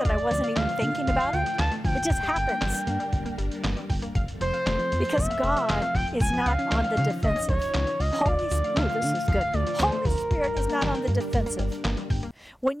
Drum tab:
HH |xxxxxxxxxxxxxxox|xxxxxxxxxxxxxxox|xxxxxxxxxxxxxxox|xxxxxxxxxxxxxxox|
CP |----x-------x---|----x-------x---|----x-------x---|----x-------x---|
SD |----o-------o---|----o-------o---|----o-------o---|----o-------o---|
BD |o-------o-----o-|o-------o-----o-|o-------o-----o-|o-------o-o-----|

HH |xxxxxxxxxxxxxxox|xxxxxxxxxxxxxxox|
CP |----x-------x---|----x-------x---|
SD |----o-------o---|----o-------o---|
BD |o-------o-----o-|o-------o-----o-|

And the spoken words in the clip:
and I wasn't even thinking about it, it just happens. Because God is not on the defensive. Holy Ooh, this is good. Holy Spirit is not on the defensive. When